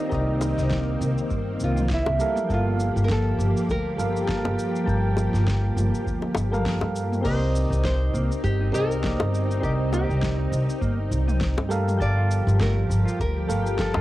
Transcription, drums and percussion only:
0.12 kick, shaker
0.41 high bongo, shaker
0.58 snare, shaker
0.70 kick, snare, shaker
1.02 shaker
1.18 shaker
1.31 kick, shaker
1.60 shaker
1.76 mid tom, shaker
1.89 kick, snare, shaker
2.06 high bongo
2.20 shaker
2.36 mid tom, shaker
2.50 kick, shaker
2.80 shaker
2.97 shaker
3.09 kick, snare, shaker
3.40 shaker
3.57 shaker
3.69 kick, shaker
3.99 shaker
4.16 shaker
4.28 kick, snare, shaker
4.45 high bongo
4.59 shaker
4.76 shaker
4.88 kick, shaker
5.17 high bongo, shaker
5.34 snare, shaker
5.47 kick, snare, shaker
5.77 mid tom, shaker
5.94 shaker
6.06 kick, shaker
6.22 high bongo
6.35 high bongo, shaker
6.53 mid tom, shaker
6.66 kick, snare, shaker
6.82 high bongo
6.96 shaker
7.12 mid tom, shaker
7.25 kick, crash, shaker
7.56 shaker
7.73 shaker
7.85 kick, snare, shaker
8.15 shaker
8.32 shaker
8.44 kick, shaker
8.75 shaker
8.91 shaker
9.03 kick, snare, shaker
9.20 high bongo
9.34 shaker
9.51 shaker
9.63 kick, shaker
9.92 high bongo, shaker
10.10 shaker
10.22 kick, snare, shaker
10.53 shaker
10.70 shaker
10.82 kick, shaker
11.12 shaker
11.28 mid tom, shaker
11.41 kick, snare, shaker
11.58 high bongo
11.71 shaker
11.88 mid tom, shaker
12.00 kick, shaker
12.31 shaker
12.48 shaker
12.60 kick, snare, shaker
12.91 shaker
13.08 shaker
13.19 kick, shaker
13.50 shaker
13.66 shaker
13.79 kick, snare, shaker
13.94 high bongo

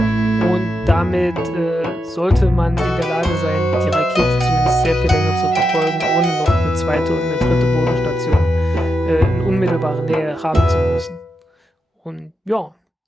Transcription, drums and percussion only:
0.18 darbuka tek
0.41 darbuka tek
0.66 darbuka tek
0.89 darbuka dum
1.36 darbuka tek
1.84 darbuka tek
2.08 darbuka tek
2.31 darbuka dum
2.54 darbuka tek
2.77 darbuka tek
3.25 darbuka tek
3.73 darbuka tek
4.19 darbuka tek
4.43 darbuka tek
4.66 darbuka tek
4.88 darbuka tek
5.11 darbuka dum
5.57 darbuka tek
6.02 darbuka tek
6.25 darbuka tek
6.48 darbuka dum
6.93 darbuka tek
7.41 darbuka tek
7.65 darbuka tek
7.87 darbuka tek
8.10 darbuka tek
8.33 darbuka tek, darbuka dum
8.55 darbuka tek
8.77 darbuka tek
9.00 darbuka tek
9.22 darbuka dum
9.45 darbuka tek
9.68 darbuka tek
9.92 darbuka tek
10.13 darbuka tek
10.36 darbuka tek
10.58 darbuka dum

